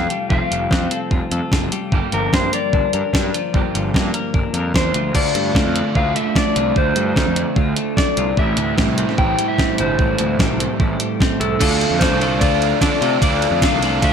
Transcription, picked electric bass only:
0.30 F1
0.51 F1
0.71 F2
1.11 F1
1.32 F2
1.52 F#1
1.93 G1
2.13 G1
2.33 G2
2.74 G1
2.94 G2
3.13 G2
3.54 G1
3.75 G1
3.94 G2
4.34 G1
4.54 F2
4.74 E2
4.95 D2
5.15 D2
5.35 G2
5.55 D2
5.65 F2
5.96 D2
6.56 C2
6.76 D2
6.96 G2
7.16 D2
7.27 F2
7.57 D2
8.18 C2
8.37 A1
8.58 D2
8.78 A1
8.87 C2
9.18 A1
9.80 G1
9.99 A1
10.20 D2
10.39 A1
10.50 C2
10.79 A1
11.41 C2
11.60 D2
11.91 F2
12.11 C2
12.41 D2
12.81 D3
13.01 C3
13.22 D2
13.51 F2
13.72 C2
14.02 D2

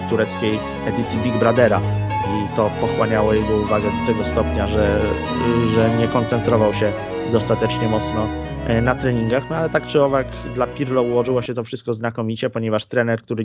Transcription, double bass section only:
Already playing: F#2
0.50 C#2
1.03 F#1
1.56 G#1
2.09 E1
2.62 E1
3.15 C#2
3.68 E1
4.21 D#2
4.73 D#2
5.25 E1
5.77 F1
6.30 G#1
6.83 F#1
7.36 B1
7.90 D#2
8.44 C#2
8.98 B1
9.51 B1
10.05 A#1
10.58 B1
11.10 B1

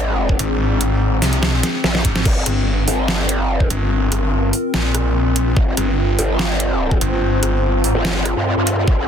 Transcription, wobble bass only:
Already playing: G#1
1.84 A#1
2.25 G1
2.88 G1
3.45 F#1
5.57 G1
6.19 G1
7.95 G1
8.36 G2
8.57 G2
8.88 G#1

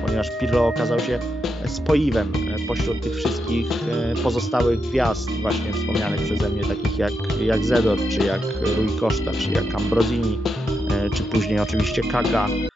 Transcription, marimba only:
0.08 G4
0.53 D#4
0.76 D#4
0.99 C#4
1.22 D#4
1.67 C#4
1.90 D#4
2.12 D#4
2.34 D#4
2.80 G4
3.02 D#4
3.25 F4
3.47 D#4
3.93 G4
4.15 F4
4.38 D#4
4.60 G4
5.05 F4
5.28 D#4
5.50 D#4
5.73 F4
6.18 G4
6.40 F4
6.63 D#4
6.85 D#4
7.30 G4
7.52 D#4
7.75 F4
7.97 D#4
8.42 G4
8.65 F4
8.87 D#4
9.10 G4
9.55 F4
9.77 D#4
10.00 D#4
10.23 F4
10.67 G4
10.90 F4
11.12 D#4
11.34 D#4
11.79 F4
12.02 D#4
12.24 F4
12.47 D#4

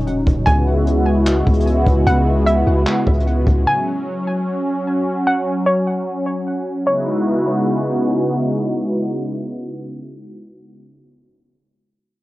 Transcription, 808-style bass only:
Already playing: D#1
0.27 D#1
0.47 C#2
1.47 C#2
1.87 C#2
2.07 C#2
2.67 C#2
3.07 C#2
3.47 C#2

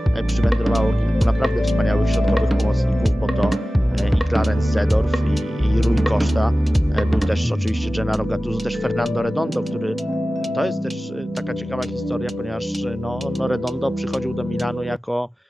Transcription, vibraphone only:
1.35 A4
1.44 A4
1.58 D5
1.90 E5
2.05 E5
2.13 E5
2.28 E5
8.74 A4
8.82 A4
8.97 D5
9.99 E5
10.13 E5
10.36 E5

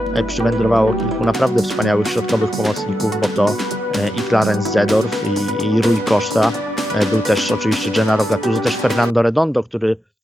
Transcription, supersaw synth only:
Already playing: G3 B3 D4 E4 B4
1.35 G3 B3 D4 B4 F#5
8.90 B3 E4

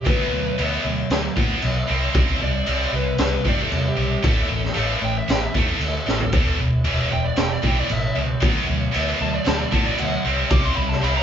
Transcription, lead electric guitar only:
0.09 B4
2.43 D5
2.96 B4
3.23 B4
3.48 D5
3.63 A4
3.89 G4
4.27 A4
5.05 G5
5.18 E5
5.32 G5
5.44 E5
5.57 A4
7.13 G5
7.25 D5
7.40 G5
7.53 D5
7.67 G5
7.79 D5
7.93 E5
9.22 A5
9.34 D5
9.48 A5
9.60 D5
9.72 A5
9.86 D5
10.00 F#5
10.51 D6
10.65 C6
10.76 B5
10.90 A5
11.03 B5
11.17 A#5

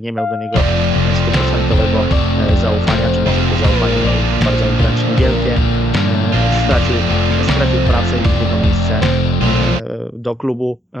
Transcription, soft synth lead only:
0.18 F5
0.57 D5
1.36 C5
2.12 D5
2.89 C5
3.69 A#4
4.07 D5
4.46 C5
5.23 A#4
6.32 F5
6.73 D5
7.48 C5
8.25 D5
9.02 C5

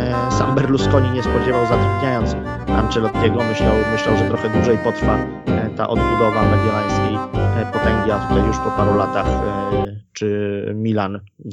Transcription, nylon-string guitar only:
0.31 D3 G#3 D4 F4
0.78 B2 D3 G3 B3 G4
1.24 B2 D3 G3 B3 G4
1.71 B2 D3 G3 B3 G4
2.20 B2 D3 G3 B3 G4
2.67 C3 D#3 G3 D4 G4
3.14 C3 D#3 G3 D4 G4
3.60 C3 D#3 G3 D4 G4
4.07 C3 D#3 G3 D4 G4
4.53 C3 D#3 G#3 C4 F4
5.01 C3 D#3 G#3 C4 F4
5.47 C3 D#3 G#3 C4 F4
5.95 C3 D#3 G#3 C4 F4
6.42 C3 G3 C4 D#4 G4
6.88 C3 G3 C4 D#4 G4
7.34 G3 B3 F4
7.82 G3 B3 F4
8.30 C3 D#3 G3 C4 G4
8.77 C3 D#3 G3 C4 G4
9.24 C3 D#3 G3 C4 G4
9.71 C3 D#3 G3 C4 G4

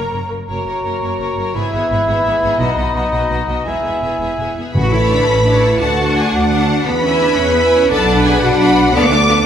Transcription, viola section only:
Already playing: A#3 A#4
0.12 A#3 A#4
0.30 A#3 A#4
0.49 A#3
0.66 A#3
0.85 A#3
1.03 A#3
1.20 A#3
1.37 A#3
1.55 B3
1.72 B3
1.89 B3
2.07 B3
2.25 B3
2.41 B3
2.58 B3
2.77 B3
2.95 B3
3.14 B3
3.31 B3
3.49 B3
3.68 B3
3.85 B3
4.03 B3
4.21 B3
4.39 B3
4.56 B3
4.91 A3 E4
5.45 A3 E4
5.79 A3 D4
5.97 A3 D4
6.51 A3 D4
7.04 E4 B4
7.56 E4 B4
7.90 D4 B4
8.08 D4 B4
8.59 D4 B4
8.94 D4 A4
9.11 D4 A4
9.29 D4 A4

